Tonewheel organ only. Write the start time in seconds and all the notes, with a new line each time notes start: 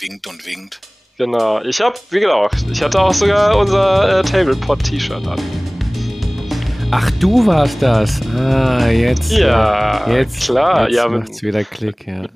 2.53 G#3 A#3 C4 D#4 F4
3.66 G#3 A#3 C4 D#4 G#4
4.51 G#3 A#3 C4 D#4 G#4
4.79 G#3 A#3 C4 D#4 G4
5.93 G#3 A#3 C4 D#4 G#4
6.79 G#3 A#3 C4 D#4 G#4
7.07 G#3 A#3 C#4 D#4 F4
8.21 G#3 A#3 C#4 D#4 F4
9.07 G#3 A#3 C#4 D#4 F4
9.35 G#3 A#3 C#4 D#4 F4
10.50 G#3 A#3 C#4 D#4 G#4
11.36 G#3 A#3 C#4 D#4 F4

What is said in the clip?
winkt und winkt. Genau. Ich habe, wie gesagt, ich hatte auch sogar unser äh, Tablepot-T-Shirt an. Ach, du warst das. Ah, jetzt. Ja, äh, jetzt, klar. Jetzt ja, macht's mit, wieder Klick, ja. mit